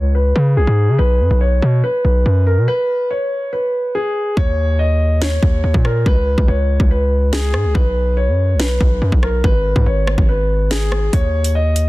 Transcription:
0.00 0.33 C#2 loud
0.00 0.12 C#5 medium
0.15 0.54 B4 medium
0.36 0.58 C#3 loud
0.57 0.67 B1 loud
0.57 0.97 G#4 medium
0.67 0.90 G#2 loud
0.88 0.98 C#3 loud
0.98 1.22 B1 loud
0.98 1.38 B4 loud
1.20 1.30 F#2 loud
1.31 1.61 B1 loud
1.41 1.81 C#5 medium
1.62 1.83 B2 loud
1.84 2.43 B4 medium
2.05 2.25 B1 loud
2.26 2.59 F#2 loud
2.47 2.66 A#4 medium
2.57 2.67 B2 loud
2.68 3.08 B4 loud
3.11 3.50 C#5 medium
3.53 3.92 B4 medium
3.95 4.35 G#4 medium
4.37 5.39 D#2 loud
4.37 4.77 C#5 loud
4.37 kick loud
4.79 5.19 D#5 medium
5.22 5.81 C#5 medium
5.22 snare loud
5.43 5.63 D#2 loud
5.43 kick medium
5.64 5.74 D#2 loud
5.74 6.05 A#2 loud
5.74 kick loud
5.85 6.04 A#4 medium
5.85 cross-stick medium
6.06 6.36 C#2 loud
6.06 6.46 B4 loud
6.06 kick loud
6.38 6.48 C#2 loud
6.38 kick medium
6.48 6.79 C#2 loud
6.48 6.88 C#5 medium
6.80 7.55 C#2 loud
6.80 kick medium
6.91 7.30 B4 medium
7.33 7.73 G#4 medium
7.33 snare loud
7.54 7.66 G#2 loud
7.54 cross-stick medium
7.64 7.75 C#2 loud
7.75 8.29 B1 loud
7.75 8.14 B4 loud
7.75 kick loud
8.17 8.57 C#5 medium
8.28 8.56 F#2 loud
8.54 8.79 B1 loud
8.60 9.19 B4 medium
8.60 snare loud
8.81 9.01 B1 loud
8.81 kick medium
9.02 9.12 F#2 loud
9.12 9.43 B1 loud
9.12 kick loud
9.23 9.42 A#4 medium
9.23 cross-stick medium
9.44 9.74 G#1 loud
9.44 9.84 B4 loud
9.44 kick loud
9.76 9.86 G#2 loud
9.76 kick medium
9.86 10.17 G#1 loud
9.86 10.26 C#5 medium
10.07 cross-stick loud
10.18 11.09 G#1 loud
10.18 kick loud
10.29 10.68 B4 medium
10.71 11.11 G#4 medium
10.71 snare loud
10.92 cross-stick medium
11.13 11.89 D#2 loud
11.13 11.53 C#5 loud
11.13 kick loud
11.13 closed hi-hat medium
11.44 closed hi-hat medium
11.55 11.89 D#5 medium
11.76 closed hi-hat medium

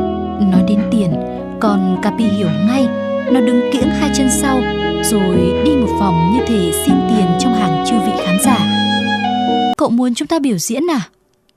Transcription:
0.00 0.50 E2 soft
0.00 0.31 G#3 soft
0.00 0.50 E4 soft
0.00 0.50 F#4 soft
0.00 0.53 F#4 soft
0.00 0.57 B4 soft
0.00 0.57 C#5 medium
0.00 0.50 E5 medium
0.54 2.19 B1 soft
0.54 1.05 C#4 soft
0.54 1.07 E5 medium
1.11 2.01 F#3 soft
1.11 1.39 B3 soft
1.11 1.91 D#5 soft
1.38 1.69 C#4 soft
1.67 2.19 C#4 soft
1.67 2.19 F#4 soft
1.67 1.97 F#4 soft
1.95 2.22 D#4 soft
2.22 3.75 G#2 soft
2.22 3.76 B3 medium
2.22 5.31 D#5 soft
2.22 2.78 D#5 medium
2.22 3.76 A#5 soft
2.77 3.60 B3 soft
2.77 3.30 C#5 medium
3.29 3.76 D#4 soft
3.29 3.78 B4 medium
3.29 3.76 B4 soft
3.79 5.32 C#2 soft
3.79 5.36 E3 medium
3.79 5.32 G#4 medium
3.79 6.90 G#4 soft
4.32 5.15 D#4 soft
4.83 5.31 E4 soft
4.83 5.31 G#4 soft
5.35 6.85 E2 soft
5.35 6.90 F#4 soft
5.35 5.86 B4 medium
5.35 6.90 E5 medium
5.85 6.68 E4 soft
5.85 6.41 A#4 medium
6.37 6.85 F#4 soft
6.37 6.85 G#4 soft
6.37 6.91 G#4 medium
6.88 8.41 B1 soft
6.88 8.45 C#4 medium
6.88 8.20 F#4 medium
6.88 8.45 B4 medium
6.88 9.73 C#5 medium
7.39 8.24 C#4 soft
7.90 8.41 D#4 soft
7.90 8.41 B4 soft
8.19 8.45 D#5 medium
8.44 9.73 G#2 medium
8.44 9.73 B3 medium
8.44 9.73 A#4 medium
8.44 9.25 G#5 medium
8.97 9.73 B3 soft
9.24 9.73 F#5 medium
9.47 9.73 D#4 soft
9.47 9.73 A#4 soft

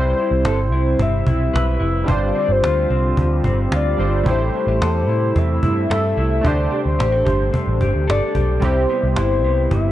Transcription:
0.00 0.12 C2 loud
0.00 2.06 C3 medium
0.00 2.07 C3 medium
0.00 0.49 G3 medium
0.00 2.03 G3 medium
0.00 9.91 G3 medium
0.00 2.04 C4 medium
0.00 2.06 C4 medium
0.00 2.05 E4 medium
0.00 2.06 E4 medium
0.00 6.40 G4 medium
0.00 0.19 B4 medium
0.00 1.03 C5 loud
0.00 2.06 C5 medium
0.00 0.46 E5 medium
0.17 0.71 E4 medium
0.17 cajon slap soft
0.31 0.42 C2 loud
0.45 0.72 G1 medium
0.45 0.58 A4 medium
0.45 cajon slap loud
0.72 0.94 C2 medium
0.72 1.26 E4 medium
0.72 cajon slap soft
0.99 1.21 G1 medium
0.99 2.35 C4 medium
0.99 2.12 E5 loud
0.99 cajon bass medium
1.27 1.48 B1 medium
1.27 1.78 E4 medium
1.27 cajon bass medium
1.54 1.76 B1 medium
1.54 2.14 B4 medium
1.54 cajon slap loud
1.80 2.03 F1 loud
1.80 2.13 E4 medium
1.80 cajon slap soft
2.04 4.26 G2 medium
2.04 4.24 D3 medium
2.04 3.93 G3 medium
2.04 3.94 D4 medium
2.04 3.95 F4 medium
2.08 2.30 G1 loud
2.08 4.24 C4 medium
2.08 4.24 F4 medium
2.08 3.96 C5 medium
2.08 2.37 D5 loud
2.08 cajon bass loud
2.35 2.90 C4 medium
2.35 2.53 D5 medium
2.35 cajon slap soft
2.49 2.60 G1 medium
2.49 3.60 C5 loud
2.63 2.85 D2 medium
2.63 3.71 F4 medium
2.63 cajon slap loud
2.90 3.12 C2 medium
2.90 3.44 C4 medium
2.90 cajon slap soft
3.17 3.39 D2 loud
3.17 4.32 F3 medium
3.17 cajon bass medium
3.44 3.66 G1 medium
3.44 3.99 C4 medium
3.44 cajon bass medium
3.72 3.94 D2 medium
3.72 4.32 F4 medium
3.72 4.24 D5 loud
3.72 cajon slap loud
3.97 4.21 G1 medium
3.97 4.25 G3 medium
3.97 4.57 C4 medium
3.97 4.26 D4 soft
3.97 4.26 F4 soft
3.97 4.27 C5 medium
3.97 cajon slap soft
4.23 4.48 A1 loud
4.23 6.44 A2 medium
4.23 8.58 C3 medium
4.23 6.39 A3 medium
4.23 8.59 A3 medium
4.23 6.40 E4 medium
4.23 6.43 E4 medium
4.23 6.41 G4 medium
4.23 cajon bass loud
4.28 6.42 C5 medium
4.28 5.40 C5 loud
4.54 4.68 D4 medium
4.54 cajon slap soft
4.67 4.78 A1 loud
4.67 5.08 E4 medium
4.81 5.08 E2 medium
4.81 5.90 A4 medium
4.81 cajon slap loud
5.08 5.30 A2 medium
5.08 5.62 E4 medium
5.08 cajon slap soft
5.35 5.58 E2 medium
5.35 7.52 C4 medium
5.35 6.49 E5 loud
5.35 cajon bass medium
5.63 5.85 G2 medium
5.63 6.16 E4 medium
5.63 cajon bass medium
5.90 6.12 G2 medium
5.90 6.74 A4 medium
5.90 cajon slap loud
6.17 6.39 C2 medium
6.17 6.50 E4 medium
6.17 cajon slap soft
6.41 6.66 D2 loud
6.41 8.62 D3 medium
6.41 8.57 A3 medium
6.41 8.58 D4 medium
6.41 8.60 D4 medium
6.41 9.91 G4 loud
6.41 8.59 G4 medium
6.41 cajon bass loud
6.46 8.60 C5 medium
6.46 6.73 D5 loud
6.71 6.99 G4 medium
6.71 6.80 D5 medium
6.71 cajon slap soft
6.86 6.97 D2 medium
6.86 7.92 C5 medium
6.99 7.21 A1 medium
6.99 7.12 G4 medium
6.99 cajon slap loud
7.12 8.06 A4 medium
7.25 7.49 G1 medium
7.25 7.81 G4 medium
7.25 cajon bass loud
7.25 cajon slap soft
7.53 8.89 C4 medium
7.53 cajon bass medium
7.67 7.78 A1 medium
7.81 7.92 G1 medium
7.81 8.34 G4 medium
7.81 cajon bass medium
7.95 8.06 D2 medium
8.07 8.20 G1 medium
8.07 8.68 A4 medium
8.07 8.55 D5 loud
8.07 cajon slap loud
8.35 8.57 B1 medium
8.35 9.18 G4 medium
8.35 cajon bass medium
8.55 8.66 D5 medium
8.60 8.84 C2 medium
8.60 9.91 C3 medium
8.60 9.91 G3 medium
8.60 9.91 C4 medium
8.60 9.91 E4 medium
8.60 cajon bass loud
8.64 9.91 G4 medium
8.64 9.75 C5 loud
8.89 9.43 B3 medium
8.89 cajon slap soft
9.04 9.15 C2 loud
9.16 9.43 G1 medium
9.16 9.91 E4 medium
9.16 cajon slap loud
9.43 9.66 C2 medium
9.43 9.91 B3 medium
9.43 cajon slap soft
9.71 9.91 G1 medium
9.71 9.91 G3 medium
9.71 9.91 E5 loud
9.71 cajon bass medium

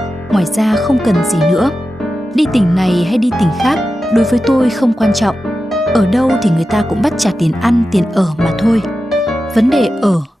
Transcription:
0.00 0.23 F1 medium
0.29 0.59 G#3 medium
0.29 0.59 A#3 soft
0.29 0.59 D4 medium
0.72 1.09 F1 medium
0.72 0.99 D5 medium
0.99 1.14 F4 medium
1.14 1.44 G#3 medium
1.14 1.44 A#3 medium
1.14 1.44 D4 medium
1.14 1.41 G#4 loud
1.41 1.82 D5 loud
1.58 1.95 F1 medium
2.00 2.30 G#3 medium
2.00 2.30 A#3 medium
2.00 2.31 D4 medium
2.45 2.82 A#1 medium
2.45 2.82 D3 medium
2.87 3.17 G#3 soft
2.87 3.17 A#3 soft
2.87 3.17 D4 medium
3.31 3.68 F1 medium
3.31 3.68 F2 medium
3.31 3.59 G#5 medium
3.60 3.74 G5 loud
3.73 4.03 G#3 soft
3.73 4.03 A#3 soft
3.73 4.03 D4 medium
3.73 4.02 F5 medium
4.02 4.16 D#5 medium
4.16 4.53 F1 medium
4.16 4.44 D5 medium
4.44 4.53 A#4 medium
4.59 4.88 G#3 medium
4.59 4.89 A#3 soft
4.59 4.89 D4 medium
5.02 5.38 F1 medium
5.02 5.68 D5 medium
5.44 5.73 G#3 medium
5.44 5.73 A#3 soft
5.44 5.73 D4 medium
5.71 5.85 D#5 loud
5.86 6.22 F1 medium
5.86 6.26 D5 medium
6.27 6.56 G#3 medium
6.27 6.57 A#3 medium
6.27 6.57 D4 medium
6.27 6.68 F5 medium
6.69 7.06 F1 medium
6.69 6.97 F5 medium
7.11 7.40 G#3 medium
7.11 7.40 A#3 soft
7.11 7.41 D4 medium
7.53 7.90 F2 medium
7.53 7.90 F3 medium
7.95 8.25 F3 soft
7.95 8.25 G#3 soft
7.95 8.26 D#4 medium
8.39 8.77 A#1 medium
8.39 8.76 D3 medium
8.39 9.08 C#5 medium
8.83 9.13 G#3 soft
8.83 9.13 A#3 soft
8.83 9.13 D4 medium
9.11 9.26 D5 loud
9.26 9.64 D#2 medium
9.26 9.67 C#5 medium
9.69 9.99 G3 medium
9.69 9.99 C#4 soft
9.69 9.99 D#4 medium
9.69 10.11 F5 medium

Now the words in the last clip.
Ngoài ra không cần gì nữa. Đi tỉnh này hay đi tỉnh khác đối với tôi không quan trọng. Ở đâu thì người ta cũng bắt trả tiền ăn, tiền ở mà thôi. Vấn đề ở